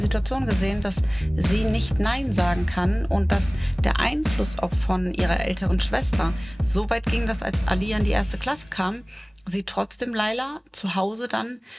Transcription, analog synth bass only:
\new Staff \with { instrumentName = "Analog synth bass" } { \clef bass \time 4/4 \key aes \major \tempo 4 = 128 aes,,16 r8 aes,,8. ees,,16 r8. ees,4 c,8 | aes,,16 r8 aes,,8. ees,,16 r8. ees,4 f,,8 | r1 | r1 |
r1 | r1 | }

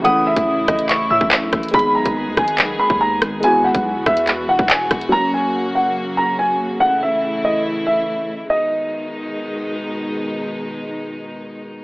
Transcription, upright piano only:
\new Staff \with { instrumentName = "Upright piano" } { \time 4/4 \key gis \minor \tempo 4 = 142 fis''8 e''4 dis''8 r8 e''4. | b''8 ais''4 gis''8 r8 b''8 ais''8 r8 | gis''8 fis''4 e''8 r8 fis''8 gis''8 r8 | ais''8 gis''4 fis''8 r8 ais''8 gis''8 r8 |
fis''8 e''4 dis''8 r8 e''4. | dis''2. r4 | r1 | }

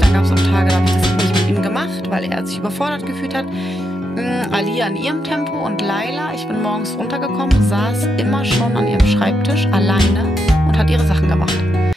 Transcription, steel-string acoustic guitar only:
\new Staff \with { instrumentName = "Steel-string acoustic guitar" } { \time 3/4 \key fis \mixolydian \tempo 4 = 121 << { <fis cis' fis' gis'>8 cis'8 fis'4 cis'8 gis'8 | <fis cis' e' ais'>8 e'4 cis'4 ais'8 | ais'8 e'4 cis'4. | gis'8 gis'4 e'4 fis'8 |
fis'8 fis'4 e'4. | r8 b8 dis'4 b8 gis'8 | r8 b8 dis'4 b8 fis'16 gis'16 | r8 ais8 dis'4 ais8 fis'8 | } \\ { fis,4. fis4. | fis,4 fis4 cis4 | fis,4 fis4 cis8 dis8 | e4 cis'4 e4 |
e4 b4 e8 fis8 | gis,4. gis4. | gis,4. gis4. | dis4. fis4. | } >> }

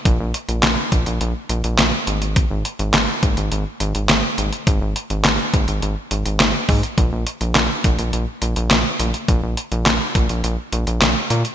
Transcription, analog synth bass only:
\new Staff \with { instrumentName = "Analog synth bass" } { \clef bass \time 4/4 \key aes \mixolydian \tempo 4 = 104 bes,,16 bes,,16 r16 bes,,16 bes,,16 r16 bes,,16 bes,,16 bes,,16 r16 bes,,16 bes,,16 bes,,16 r16 aes,,8~ | aes,,16 aes,,16 r16 aes,,16 aes,,16 r16 aes,,16 aes,,16 aes,,16 r16 aes,,16 aes,,16 aes,,16 r16 aes,,16 r16 | aes,,16 aes,,16 r16 aes,,16 aes,,16 r16 aes,,16 aes,,16 aes,,16 r16 aes,,16 aes,,16 aes,,16 r16 aes,16 r16 | bes,,16 bes,,16 r16 bes,,16 bes,,16 r16 bes,,16 bes,,16 bes,,16 r16 bes,,16 bes,,16 bes,,16 r16 bes,,16 r16 |
bes,,16 bes,,16 r16 bes,,16 bes,,16 r16 bes,,16 bes,,16 bes,,16 r16 bes,,16 bes,,16 bes,,16 r16 bes,16 r16 | }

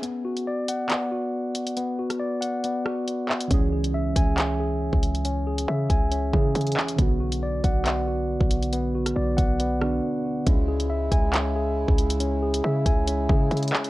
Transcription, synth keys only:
\new Staff \with { instrumentName = "Synth keys" } { \time 4/4 \key cis \phrygian \tempo 4 = 138 r1 | r1 | <e cis' gis'>1~ | <e cis' gis'>2~ <e cis' gis'>8 <e cis' gis'>4. |
<d b fis'>1~ | <d b fis'>2~ <d b fis'>8 <d b d'>4. | r1 | r1 | }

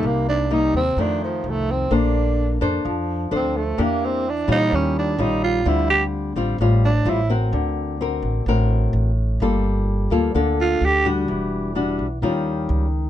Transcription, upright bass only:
\new Staff \with { instrumentName = "Upright bass" } { \clef bass \time 4/4 \key d \minor \tempo 4 = 128 c,4. ees,8 f,4 c,4 | bes,,4. f,8 f,4 d,4 | e,4. bes,8 ees,4 bes,,4 | d,4. a,,8 a,,4 a,,4 |
d,4. a,,8 a,,4 a,,4 | g,,4. d,8 d,4 d,4 | e,,4. b,,8 ees,4 des,4 | }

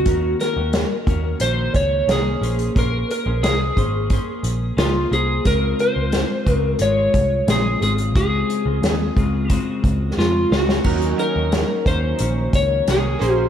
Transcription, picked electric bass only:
\new Staff \with { instrumentName = "Picked electric bass" } { \clef bass \time 4/4 \key ees \dorian \tempo 4 = 89 ees,8 r16 ees,8 r16 ees,8 bes,,8 des,8 c,8 bes,,8 | bes,,8 r16 bes,,16 c,8 aes,,8. r16 bes,,8 des,8 c,8 | des,8 r16 des,8 r16 des,8 aes,,8 c,8 bes,,8 aes,,8 | des,8 r16 des,16 ees,8 des,8. r16 des,8 f,8 des,8 |
ees,8 r16 ees,8 r16 ees,8 bes,,8 des,8 c,8 bes,,8 | }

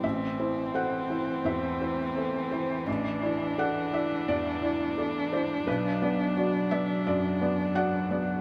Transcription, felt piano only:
\new Staff \with { instrumentName = "Felt piano" } { \time 4/4 \key a \dorian \tempo 4 = 86 << { e''4 fis''4 e''4. r8 | r4 fis''8 e''8 d''4. c''8 | b'4. e''8 d''4 fis''4 | } \\ { a,,8 <e' c''>8 <a' c''>8 <e' c''>8 e,8 <e' c''>8 <a' c''>8 <e' c''>8 | a,,8 <e' d''>8 <a' d''>8 <e' d''>8 e,8 <e' d''>8 <a' d''>8 <e' d''>8 | b,,8 <b d''>8 <fis' d''>8 <b d''>8 fis,8 <b d''>8 <fis' d''>8 <b d''>8 | } >> }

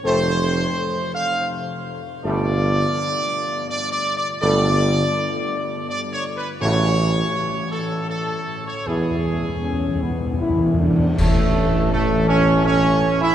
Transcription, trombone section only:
\new Staff \with { instrumentName = "Trombone section" } { \clef bass \time 3/4 \key e \dorian \tempo 4 = 82 <a, a>8 r2 r8 | <b, g>8 r2 r8 | <b, g>8 r2 r8 | <cis e>8 r2 r8 |
<b, e>8 r2 r8 | \key a \major a4 a8 cis'8 cis'8. e'16 | }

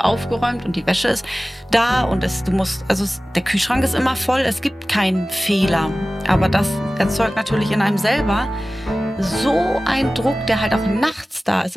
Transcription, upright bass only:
\new Staff \with { instrumentName = "Upright bass" } { \clef bass \time 4/4 \key e \minor \tempo 4 = 130 fis,,2.~ fis,,8. r16 | b,,2.~ b,,8. r16 | e,2.~ e,8. r16 | \key g \major g,,4~ g,,16. r32 d,4~ d,16. r32 g,,16. r8 r32 |
d,4~ d,16. r32 a,,4~ a,,16. r32 d,16. r16 fis,,32 g,,32 aes,,32 | a,,4~ a,,16. r32 e,,4~ e,,16. r32 a,,16. r8 r32 | }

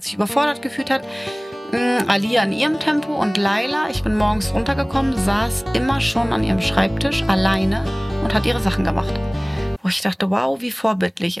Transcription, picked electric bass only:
\new Staff \with { instrumentName = "Picked electric bass" } { \clef bass \time 4/4 \key g \minor \tempo 4 = 123 r1 | r1 | fis,,8 fis,,8 fis,,8 ees,8 fis,,8 fis,,8 fis,,8 ais,,8 | a,,8 a,,8 a,,8 fis,,8 a,,8 a,,8 a,,8 fis,,8 |
g,,8 g,,8 c,8 g,,8 g,,8 g,,8 d,8 g,,8 | }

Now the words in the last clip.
sich überfordert gefühlt hat. Mm, Alia in ihrem Tempo und Laila, ich bin morgens runtergekommen, saß immer schon an ihrem Schreibtisch alleine und hat ihre Sachen gemacht. Wo ich dachte, wow, wie vorbildlich.